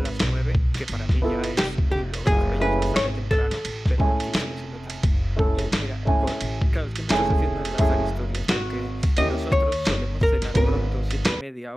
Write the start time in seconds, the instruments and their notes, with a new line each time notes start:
Already playing: upright bass G#1, hollow-body jazz guitar B4
0.05 ride
0.19 upright bass B1, snare, hi-hat pedal, ride
0.55 kick
0.74 muted upright bass stroke, snare, ride
0.88 upright bass G1, ride
1.09 kick, snare
1.22 upright piano B3 E4 F4 A4
1.44 ride
1.57 upright bass F1, hollow-body jazz guitar G4, snare, hi-hat pedal, ride
1.78 kick
1.91 hollow-body jazz guitar G4
2.14 ride
2.27 upright bass F#1, hollow-body jazz guitar G#4, kick, ride
2.60 upright piano A3 C#4 E4 G#4, hollow-body jazz guitar B4
2.82 ride
2.96 upright bass G#1, hollow-body jazz guitar C#5, snare, hi-hat pedal, ride
3.31 hollow-body jazz guitar A4, kick, snare
3.51 muted upright bass stroke, snare, ride
3.65 upright bass A1, ride
3.86 kick, snare
3.98 upright piano G#3 C#4 E4 G#5, kick
4.04 upright piano A3
4.20 ride
4.34 upright bass F1, snare, hi-hat pedal, ride
4.90 ride
5.03 upright bass F#1, kick, ride
5.37 upright piano A3 C#4 E4 A4, kick
5.59 ride
5.72 upright bass G#1, snare, hi-hat pedal, ride
6.05 upright piano A3 C#4 E4 G#5, kick
6.27 muted upright bass stroke, snare, ride
6.41 upright bass A1, ride
6.62 kick
6.96 ride
7.09 upright bass F1, upright piano G#3 C#4 E4 G#4, snare, hi-hat pedal, ride
7.15 upright piano A3
7.30 kick
7.65 ride
7.78 upright bass F#1, upright piano A3 C#4 E4 G#4, kick, ride
8.35 ride
8.48 upright bass G#1, hollow-body jazz guitar F#4, snare, hi-hat pedal, ride
9.03 muted upright bass stroke, kick, ride
9.17 upright bass D#2, upright piano A#3 C#4 E4 G4, hollow-body jazz guitar D#5, ride
9.52 hollow-body jazz guitar C#5, kick
9.72 ride
9.85 upright bass G1, snare, hi-hat pedal, ride
10.21 hollow-body jazz guitar A#4, kick
10.42 snare, ride
10.54 upright bass G#1, upright piano B3 C#4 F#4 A#4, hollow-body jazz guitar B4, kick, ride
11.11 ride
11.25 upright bass D#2, hollow-body jazz guitar B4, snare, hi-hat pedal, ride